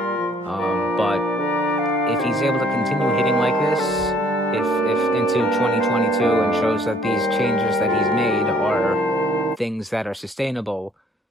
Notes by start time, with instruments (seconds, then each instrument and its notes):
Already playing: bassoon A#2, french horn G3, clarinet F4, oboe A#4, flute C6
0.18 french horn F3
0.57 bassoon A#2, french horn F3, clarinet D4, oboe D5, flute A#5
0.99 oboe D5
1.38 bassoon D3, clarinet D4, flute A#5
1.78 flute F5
2.19 bassoon C3, french horn D#3, clarinet D#4, oboe C5, flute G5
2.60 french horn G3
2.99 bassoon D#3, clarinet C4, oboe C5, flute G5
3.39 flute A5
3.77 bassoon D3, french horn F#3, clarinet D4, oboe A4, flute A5
4.17 french horn G3
4.58 bassoon F#2, french horn A3, oboe D5, flute A5
4.98 french horn C4
5.39 bassoon G2, french horn A#3, clarinet D4, oboe A#4
5.80 oboe C5
6.20 bassoon F2, french horn A3, clarinet D4, oboe D5, flute F5
6.62 clarinet D4
7.03 bassoon D#2, french horn G3, clarinet D#4, oboe C5, flute G5
7.45 oboe A#4
7.87 bassoon D2, clarinet F4, oboe A#4
8.30 clarinet G4
8.70 bassoon C2, french horn F3, clarinet D#4, oboe C5, flute A5
9.13 french horn D#3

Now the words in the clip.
Um, but if he's able to continue hitting like this, if, if into 2022 and shows that these changes that he's made are things that are sustainable,